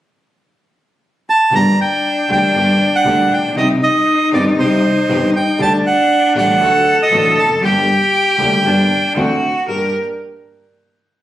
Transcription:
1.30 1.54 A5 medium
1.51 1.73 G1 medium
1.51 1.74 G1 medium
1.51 1.74 G2 medium
1.51 1.74 D3 medium
1.51 1.74 G3 medium
1.51 1.73 A#3 medium
1.51 1.74 A#3 medium
1.51 1.74 D4 medium
1.51 3.57 D4 medium
1.51 1.74 G4 medium
1.55 1.80 A#5 medium
1.81 2.31 G5 medium
2.28 2.50 D2 medium
2.28 2.50 D3 medium
2.28 2.50 G3 medium
2.28 2.50 A#3 medium
2.28 2.50 D4 medium
2.28 2.50 G4 medium
2.32 2.96 G5 medium
2.54 2.75 G1 medium
2.54 2.76 G1 medium
2.54 2.76 G2 medium
2.54 2.75 D3 medium
2.54 2.76 G3 soft
2.54 2.76 A#3 medium
2.54 2.76 D4 medium
2.54 2.76 G4 medium
2.96 3.33 F#5 medium
3.05 3.26 D2 medium
3.05 3.27 D2 medium
3.05 3.27 D3 medium
3.05 3.27 G3 medium
3.05 3.27 A#3 medium
3.05 3.27 D4 medium
3.05 3.27 G4 medium
3.31 3.56 A#1 soft
3.31 3.56 G5 medium
3.37 3.43 A1 soft
3.45 3.50 A#1 medium
3.50 3.56 B1 medium
3.55 3.78 C2 medium
3.55 3.77 C3 medium
3.55 3.77 D#3 medium
3.55 3.77 G3 medium
3.55 3.77 C4 medium
3.55 5.60 D#4 medium
3.55 3.77 D#4 medium
3.55 3.78 G4 medium
3.55 3.69 D#5 medium
3.83 4.30 D#5 medium
4.32 4.54 G1 medium
4.32 4.54 G2 medium
4.32 4.54 D#3 medium
4.32 4.54 G3 medium
4.32 4.54 C4 medium
4.32 4.54 D#4 medium
4.32 4.54 G4 medium
4.32 4.45 D5 medium
4.58 4.79 C2 medium
4.58 4.79 C3 medium
4.58 4.79 D#3 medium
4.58 4.79 G3 medium
4.58 4.79 C4 medium
4.58 4.79 D#4 medium
4.58 4.79 G4 medium
4.58 4.80 G4 medium
4.58 5.31 C5 medium
5.08 5.30 G1 medium
5.08 5.30 G2 medium
5.08 5.30 D#3 medium
5.08 5.30 G3 medium
5.08 5.30 C4 medium
5.08 5.30 D#4 medium
5.08 5.30 G4 medium
5.36 5.61 G5 medium
5.59 5.80 D2 medium
5.59 5.81 D2 medium
5.59 5.80 D3 medium
5.59 5.80 G3 medium
5.59 5.80 A3 medium
5.59 5.81 A3 medium
5.59 6.63 D4 medium
5.59 5.81 D4 medium
5.59 5.81 G4 medium
5.59 5.73 A5 medium
5.87 6.33 F#5 medium
6.35 6.57 A1 medium
6.35 6.57 A2 medium
6.35 6.57 D3 medium
6.35 6.57 G3 medium
6.35 6.57 A3 medium
6.35 6.57 D4 medium
6.35 6.57 G4 medium
6.35 6.96 F#5 medium
6.61 6.82 D2 medium
6.61 6.82 D3 medium
6.61 6.82 F#3 medium
6.61 6.82 A3 medium
6.61 6.82 D4 medium
6.61 6.82 F#4 medium
6.61 6.83 F#4 medium
6.61 7.64 A4 medium
7.02 7.40 D#5 medium
7.11 7.32 A1 medium
7.11 7.33 A1 medium
7.11 7.33 A2 medium
7.11 7.33 D3 medium
7.11 7.33 F#3 medium
7.11 7.33 A3 medium
7.11 7.33 D4 medium
7.11 7.33 F#4 medium
7.36 7.61 F1 soft
7.36 7.50 A5 medium
7.43 7.49 E2 soft
7.48 7.55 F2 soft
7.54 7.61 F#2 medium
7.61 7.83 G1 medium
7.61 7.83 G2 medium
7.61 7.83 D3 medium
7.61 7.83 G3 medium
7.61 7.83 A#3 medium
7.61 7.84 A#3 medium
7.61 7.84 D4 medium
7.61 7.83 G4 medium
7.61 8.64 G4 medium
7.61 7.84 G4 medium
7.61 9.13 G5 medium
8.38 8.60 D2 medium
8.38 8.60 D3 medium
8.38 8.60 G3 medium
8.38 8.60 A#3 medium
8.38 8.60 D4 medium
8.38 8.60 G4 medium
8.38 8.61 G4 medium
8.64 8.86 G1 medium
8.64 8.86 G2 medium
8.64 8.86 D3 medium
8.64 8.86 G3 medium
8.64 8.86 A#3 medium
8.64 8.86 D4 medium
8.64 9.18 D4 medium
8.64 8.86 G4 medium
8.64 8.87 G4 medium
9.15 9.37 D2 medium
9.15 9.38 D2 medium
9.15 9.38 D3 medium
9.15 9.38 A3 medium
9.15 9.38 C4 medium
9.15 9.38 D4 medium
9.15 9.67 F#4 medium
9.15 9.38 F#4 medium
9.67 9.89 G1 soft
9.67 9.89 G2 soft
9.67 9.89 A#3 soft
9.67 9.89 D4 soft
9.67 9.89 G4 soft
9.67 9.90 G4 medium
9.67 9.91 A#4 medium

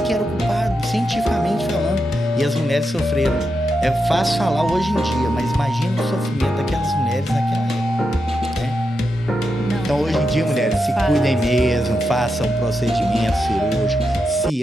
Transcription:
0.00 0.62 C3 soft
0.00 0.62 F3 soft
0.00 0.63 A#3 soft
0.00 0.63 D#4 soft
0.00 0.63 G#4 medium
0.00 0.22 D#5 medium
0.10 0.24 F2 medium
0.24 0.38 E2 medium
0.39 1.06 A#1 medium
0.39 0.67 F5 medium
0.39 snare soft
0.39 ride soft
0.67 1.10 G5 medium
0.67 kick soft
0.83 cross-stick medium
0.83 hi-hat pedal medium
0.83 ride medium
1.10 1.25 D2 medium
1.10 1.52 F5 medium
1.10 ride soft
1.25 2.08 D#2 medium
1.25 2.45 C3 medium
1.25 2.46 F3 medium
1.25 2.46 A#3 medium
1.25 2.46 D#4 medium
1.25 2.46 G#4 medium
1.25 ride medium
1.57 1.71 D#5 medium
1.69 2.81 D5 medium
1.69 hi-hat pedal soft
1.69 ride medium
1.97 ride soft
2.12 2.94 A#2 medium
2.12 ride soft
2.40 ride medium
2.55 cross-stick medium
2.55 hi-hat pedal medium
2.83 ride soft
2.98 3.80 D#2 medium
2.98 3.28 D5 medium
2.98 ride soft
3.25 3.39 D3 medium
3.25 3.39 G3 medium
3.25 3.39 C4 medium
3.25 3.40 F4 medium
3.25 3.40 A#4 medium
3.25 3.71 D#5 medium
3.25 kick medium
3.25 ride medium
3.40 hi-hat pedal medium
3.68 3.83 F5 medium
3.68 ride soft
3.82 4.65 A#1 medium
3.82 4.51 F5 medium
3.82 ride medium
4.10 4.66 D3 medium
4.10 4.67 G3 medium
4.10 4.67 C4 medium
4.10 4.67 F4 medium
4.10 4.67 C5 medium
4.26 cross-stick medium
4.26 hi-hat pedal medium
4.26 ride medium
4.57 5.81 A#5 medium
4.68 5.36 D#2 medium
4.68 ride soft
4.95 5.52 D#3 medium
4.95 5.52 G#3 medium
4.95 5.52 D4 medium
4.95 5.52 G4 medium
4.95 5.52 C5 medium
4.95 snare soft
5.11 hi-hat pedal medium
5.11 ride medium
5.39 5.54 A#2 medium
5.39 ride soft
5.54 6.37 A#2 medium
5.54 ride soft
5.82 ride medium
5.97 6.23 D#3 medium
5.97 6.24 G#3 medium
5.97 6.24 D4 medium
5.97 6.24 G4 medium
5.97 6.24 C5 medium
5.97 cross-stick medium
5.97 hi-hat pedal soft
6.25 ride soft
6.40 7.23 G2 medium
6.40 6.66 C3 medium
6.40 6.67 F3 medium
6.40 6.67 A#3 medium
6.40 6.67 D#4 medium
6.40 6.67 G#4 medium
6.40 ride medium
6.68 kick medium
6.68 ride medium
6.73 7.11 G#5 loud
6.83 hi-hat pedal soft
7.11 ride soft
7.26 8.10 A#2 medium
7.26 7.99 G5 medium
7.26 ride medium
7.55 ride soft
7.70 cross-stick medium
7.70 hi-hat pedal soft
7.70 ride medium
7.99 8.12 D3 medium
7.99 8.12 G3 soft
7.99 8.12 C4 soft
7.99 8.13 F4 medium
7.99 8.13 A#4 medium
7.99 8.81 G5 medium
8.13 8.53 D#2 medium
8.13 ride soft
8.27 snare soft
8.42 snare soft
8.56 8.96 A#2 medium
8.56 hi-hat pedal medium
8.56 ride medium
8.99 9.81 A#1 medium
8.99 ride medium
9.28 9.83 D3 medium
9.28 9.83 G3 medium
9.28 9.83 C4 medium
9.28 9.84 F4 medium
9.28 9.84 A#4 medium
9.42 cross-stick medium
9.42 hi-hat pedal medium
9.42 ride medium
9.70 ride soft
9.85 10.26 D#2 medium
9.85 ride medium
10.14 10.69 D3 medium
10.14 10.69 D#3 medium
10.14 10.69 G#3 medium
10.14 10.69 G4 medium
10.14 10.70 C5 medium
10.14 10.68 D#5 medium
10.28 10.69 A#2 medium
10.28 hi-hat pedal soft
10.28 ride medium
10.56 ride soft
10.71 11.39 G2 medium
10.71 10.98 F5 loud
10.71 ride soft
10.99 11.41 D#5 medium
10.99 kick medium
10.99 ride medium
11.14 11.39 C3 medium
11.14 11.39 F3 medium
11.14 11.40 A#3 medium
11.14 11.40 D#4 soft
11.14 11.40 G#4 medium
11.14 hi-hat pedal medium
11.42 11.57 A#2 medium
11.42 12.84 D#5 medium
11.42 snare soft
11.42 ride soft
11.57 12.40 D#2 medium
11.57 12.78 D3 medium
11.57 12.78 G3 soft
11.57 12.79 C4 soft
11.57 12.79 F4 soft
11.57 12.79 A#4 medium
11.57 ride medium
11.86 ride soft
12.01 hi-hat pedal medium
12.01 ride medium
12.28 ride soft
12.43 13.26 A#1 medium
12.43 ride soft
12.86 13.32 F5 medium
12.86 snare soft
12.86 hi-hat pedal soft
13.00 snare soft
13.14 snare medium
13.28 13.71 D#2 medium
13.28 13.60 G5 medium
13.28 kick medium
13.28 crash medium
13.59 13.99 D#5 medium
13.71 14.14 C2 medium
13.71 hi-hat pedal soft
13.71 ride medium
13.99 14.17 F5 medium
13.99 snare soft
14.14 14.41 F2 medium
14.14 14.50 D#5 medium
14.14 ride medium
14.43 14.50 F3 medium
14.43 14.50 A#3 medium
14.43 14.50 D#4 medium
14.43 14.50 G#4 medium
14.43 14.50 C5 medium
14.43 muted upright bass stroke soft

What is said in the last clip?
que era o culpado, cientificamente falando. E as mulheres sofreram. É fácil falar hoje em dia, mas imagina o sofrimento daquelas mulheres naquela época. Né? Não, então, hoje em dia, ser mulheres, se fácil. cuidem mesmo, façam um procedimento cirúrgico, se